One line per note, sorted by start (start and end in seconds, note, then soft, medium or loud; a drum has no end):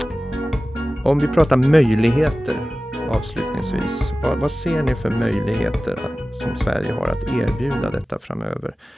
0.00 0.10 B4 medium
0.10 0.29 F#1 loud
0.10 0.93 A#4 medium
0.32 0.50 A#1 medium
0.32 0.48 A#3 medium
0.32 0.47 A#3 medium
0.32 0.48 C#4 medium
0.32 0.47 C#4 medium
0.32 0.47 F#4 medium
0.32 0.48 F#4 medium
0.32 0.47 A#4 loud
0.32 0.49 A#4 loud
0.32 closed hi-hat medium
0.53 0.90 C#2 medium
0.53 kick loud
0.53 cross-stick loud
0.75 0.91 A#3 medium
0.75 0.90 A#3 medium
0.75 0.90 C#4 medium
0.75 0.91 C#4 medium
0.75 0.91 F#4 medium
0.75 0.92 F#4 medium
0.75 0.91 A#4 loud
0.75 0.92 A#4 loud
0.75 closed hi-hat medium
0.96 1.34 A#1 medium
0.96 1.01 F#4 soft
0.96 1.01 A#4 soft
1.18 1.34 A#3 medium
1.18 1.33 A#3 medium
1.18 1.34 C#4 medium
1.18 1.35 C#4 medium
1.18 1.34 F#4 medium
1.18 1.35 F#4 medium
1.18 1.34 A#4 loud
1.18 1.35 A#4 loud
1.18 closed hi-hat medium
1.40 1.77 F#1 loud
1.40 kick loud
1.40 cross-stick loud
1.62 1.78 A#3 medium
1.62 1.77 A#3 medium
1.62 1.78 C#4 medium
1.62 1.77 C#4 medium
1.62 1.77 F#4 medium
1.62 1.78 F#4 medium
1.62 1.77 A#4 medium
1.62 1.79 A#4 medium
1.62 closed hi-hat medium
1.84 2.03 G#1 loud
1.84 2.24 G#4 medium
2.05 2.24 B1 medium
2.05 2.21 B3 medium
2.05 2.20 B3 medium
2.05 2.20 D#4 medium
2.05 2.22 D#4 medium
2.05 2.21 G#4 medium
2.05 2.22 G#4 medium
2.05 2.21 B4 loud
2.05 2.22 B4 medium
2.05 closed hi-hat medium
2.27 2.64 D#2 medium
2.27 2.51 F#4 medium
2.27 kick loud
2.27 cross-stick loud
2.48 2.64 B3 medium
2.48 2.65 B3 medium
2.48 2.64 D#4 medium
2.48 2.65 D#4 medium
2.48 2.64 G#4 medium
2.48 2.66 G#4 medium
2.48 3.14 A#4 loud
2.48 2.64 B4 loud
2.48 2.66 B4 medium
2.48 cross-stick medium
2.48 closed hi-hat medium
2.70 3.08 B1 medium
2.70 2.75 G#4 soft
2.70 2.75 B4 soft
2.92 3.07 B3 medium
2.92 3.09 B3 medium
2.92 3.07 D#4 medium
2.92 3.09 D#4 medium
2.92 3.08 G#4 medium
2.92 3.09 G#4 medium
2.92 3.08 B4 loud
2.92 3.10 B4 medium
2.92 closed hi-hat medium
3.13 3.51 E1 medium
3.13 3.21 G#4 medium
3.13 kick loud
3.13 cross-stick loud
3.36 3.52 B3 medium
3.36 3.51 B3 loud
3.36 3.51 D#4 medium
3.36 3.52 D#4 medium
3.36 3.51 G#4 medium
3.36 3.53 G#4 medium
3.36 3.52 B4 loud
3.36 3.58 B4 loud
3.36 3.53 B4 medium
3.36 closed hi-hat medium
3.58 3.77 F#1 loud
3.58 3.79 A#4 loud
3.79 3.98 A#1 loud
3.79 3.94 A#3 medium
3.79 3.95 A#3 medium
3.79 3.94 C#4 medium
3.79 3.96 C#4 medium
3.79 3.95 F#4 medium
3.79 3.96 F#4 medium
3.79 4.21 G#4 medium
3.79 3.95 A#4 loud
3.79 3.96 A#4 loud
3.79 closed hi-hat medium
4.01 4.38 C#2 medium
4.01 kick loud
4.01 cross-stick loud
4.23 4.38 A#3 medium
4.23 4.39 A#3 medium
4.23 4.38 C#4 medium
4.23 4.39 C#4 medium
4.23 4.38 F#4 medium
4.23 4.39 F#4 medium
4.23 4.38 A#4 loud
4.23 4.40 A#4 medium
4.23 5.07 A#4 medium
4.23 closed hi-hat medium
4.44 4.81 F#1 loud
4.44 4.49 F#4 soft
4.44 4.49 A#4 soft
4.66 4.82 A#3 medium
4.66 4.81 A#3 loud
4.66 4.82 C#4 medium
4.66 4.81 C#4 medium
4.66 4.83 F#4 medium
4.66 4.82 F#4 medium
4.66 4.82 A#4 loud
4.66 4.83 A#4 medium
4.66 closed hi-hat medium
4.87 5.25 F#1 medium
4.87 kick loud
4.87 cross-stick loud
5.10 5.25 A#3 medium
5.10 5.26 A#3 medium
5.10 5.25 C#4 medium
5.10 5.26 C#4 medium
5.10 5.25 F#4 medium
5.10 5.26 F#4 medium
5.10 5.25 A#4 loud
5.10 5.27 A#4 medium
5.10 open hi-hat medium
5.31 5.51 G#1 loud
5.31 7.05 B4 loud
5.31 hi-hat pedal medium
5.53 5.72 B1 loud
5.53 5.69 B3 medium
5.53 5.68 B3 medium
5.53 5.69 D#4 medium
5.53 5.68 D#4 medium
5.53 5.68 G#4 medium
5.53 5.69 G#4 medium
5.53 5.69 B4 medium
5.53 5.70 B4 medium
5.53 closed hi-hat medium
5.74 6.11 D#2 medium
5.74 kick loud
5.74 cross-stick loud
5.96 6.11 B3 medium
5.96 6.12 B3 medium
5.96 6.12 D#4 medium
5.96 6.13 D#4 medium
5.96 6.12 G#4 medium
5.96 6.13 G#4 medium
5.96 6.12 B4 loud
5.96 6.13 B4 medium
5.96 cross-stick medium
5.96 closed hi-hat medium
6.18 6.55 B1 loud
6.18 6.22 G#4 soft
6.18 6.22 B4 soft
6.40 6.55 B3 loud
6.40 6.56 B3 medium
6.40 6.55 D#4 medium
6.40 6.56 D#4 medium
6.40 6.55 G#4 medium
6.40 6.57 G#4 medium
6.40 6.55 B4 loud
6.40 6.57 B4 medium
6.40 closed hi-hat medium
6.61 6.98 D#2 medium
6.61 kick loud
6.61 cross-stick loud
6.83 6.99 B3 medium
6.83 6.98 B3 medium
6.83 6.98 D#4 medium
6.83 6.99 D#4 medium
6.83 6.99 G#4 medium
6.83 7.00 G#4 medium
6.83 6.99 B4 loud
6.83 7.00 B4 medium
6.83 closed hi-hat medium
7.05 7.24 F#1 loud
7.05 7.88 A#4 medium
7.26 7.45 A#1 medium
7.26 7.41 A#3 medium
7.26 7.43 A#3 medium
7.26 7.42 C#4 medium
7.26 7.43 C#4 medium
7.26 7.42 F#4 medium
7.26 7.43 F#4 medium
7.26 7.42 A#4 medium
7.26 7.44 A#4 medium
7.26 closed hi-hat medium
7.48 7.85 G#1 medium
7.48 kick loud
7.48 cross-stick loud
7.70 7.85 A#3 medium
7.70 7.86 A#3 medium
7.70 7.85 C#4 medium
7.70 7.87 C#4 medium
7.70 7.85 F#4 medium
7.70 7.87 F#4 medium
7.70 7.86 A#4 loud
7.70 7.87 A#4 medium
7.70 closed hi-hat medium
7.92 8.04 F#1 loud
7.92 7.96 F#4 soft
7.92 7.96 A#4 soft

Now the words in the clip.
Om vi pratar möjligheter avslutningsvis, vad, vad ser ni för möjligheter eh, som Sverige har att erbjuda detta framöver?